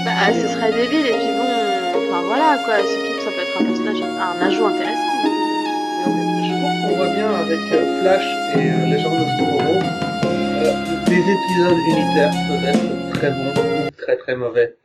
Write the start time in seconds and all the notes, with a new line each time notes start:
Already playing: C#2 G#2 F3 C#4 F4 B4 C5 F#5
0.27 A#1 F2 C#4 G#4 A#4 F5
0.72 D#5
1.10 C#4 G#4 A#4 F5
1.93 C#4 G#4 A#4 C#5
2.37 F5
2.76 C#4 G#4 A#4 D#5
3.20 C#5
3.59 D#2 A#2 D#4 F4 F#4
4.02 F5
4.41 D#4 F4 F#4
4.85 G#5
5.23 D#4 F4 G#4 A#5
5.66 G#5
6.05 F3 D#4 G#4
6.49 F#5
6.88 G#2 G#3 C#4 F4 G#4 F5
7.32 D#5
7.71 C#4 F4 G#4 F5
8.54 G#2 D#3 C4 F#4 G#4 F#5, high tom
8.76 high tom
9.18 mid tom
9.39 C4 F#4 A#4, mid tom
9.60 mid tom
9.81 F5, floor tom
10.02 floor tom
10.22 C#2 G#2 C#4 F4 C5, kick, crash
10.65 closed hi-hat
10.85 C#2, closed hi-hat
11.06 C#4 E4 D#5, snare, closed hi-hat
11.10 F4 A#5
11.48 C2, closed hi-hat
11.70 kick
11.90 F3 C#4 C5 G#5, closed hi-hat
12.32 C#2 F#5, closed hi-hat
12.73 C2 C#4 F4 C5 F5, snare, closed hi-hat
13.15 G#1 F5, kick, closed hi-hat
13.56 A#1 C#4 G#4 A#4, kick, closed hi-hat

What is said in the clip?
Bah ce serait débile et puis bon, enfin voilà quoi, surtout que ça peut être un personnage, un ajout intéressant. Donc, euh. Mais en plus, je trouve qu'on voit bien avec euh, Flash et Legend of Tomorrow euh, les épisodes unitaires peuvent être très bons ou très très mauvais.